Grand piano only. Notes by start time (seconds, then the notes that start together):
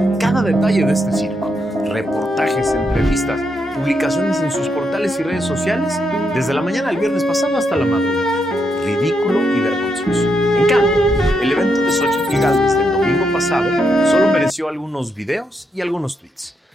Already playing: D#2 F4 C5 D#5
0.24 G#1
0.52 D#4 C5 D#5
0.82 D#4 C5 D#5
1.12 D#4 C5 D#5
1.41 D#4 C5 D#5
1.74 D#4 C5 D#5
2.07 D#4 C5 D#5
2.37 D#4 C5 D#5
2.66 D#4 C5 D#5
2.95 C#2
3.79 C#4
4.53 C#4 F4
5.32 F2
6.12 G#3
6.96 C#4
7.76 F#2
8.51 F#3
9.28 A#3 C#4
10.06 A#1
10.80 F#3
11.56 A#3 C#4
12.32 C#2
13.05 F3
13.78 A#3 C#4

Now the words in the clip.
cada detalle de este circo. Reportajes, entrevistas, publicaciones en sus portales y redes sociales desde la mañana del viernes pasado hasta la madrugada. Ridículo y vergonzoso. En cambio, el evento de Xochitl Galvez del domingo pasado solo mereció algunos videos y algunos tweets.